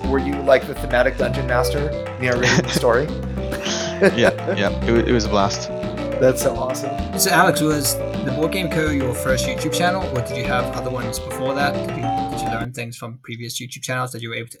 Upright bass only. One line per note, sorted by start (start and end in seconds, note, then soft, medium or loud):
0.04 0.71 D2 medium
0.76 1.17 G1 medium
1.20 1.87 C2 medium
1.92 2.32 G2 medium
2.35 3.02 C2 medium
3.08 3.48 C2 medium
3.51 4.18 F2 medium
4.23 4.64 A2 medium
4.68 5.34 C2 medium
5.40 5.66 B1 medium
5.68 5.82 B1 medium
5.83 6.50 A#1 medium
6.55 6.95 A#2 medium
6.98 7.65 E2 medium
7.70 8.11 A1 medium
8.14 8.80 D2 medium
8.86 9.26 F2 medium
9.29 9.96 B1 medium
10.01 10.41 E2 medium
10.44 11.11 A1 medium
11.16 11.57 E2 medium
11.59 12.26 A#1 medium
12.31 12.58 G1 medium
12.61 12.64 B1 medium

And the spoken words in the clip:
Were you like the thematic dungeon master narrating the story? yeah, yeah, it, it was a blast. That's so awesome. So, Alex, was the Board Game Co. your first YouTube channel, or did you have other ones before that? Did you did you learn things from previous YouTube channels that you were able to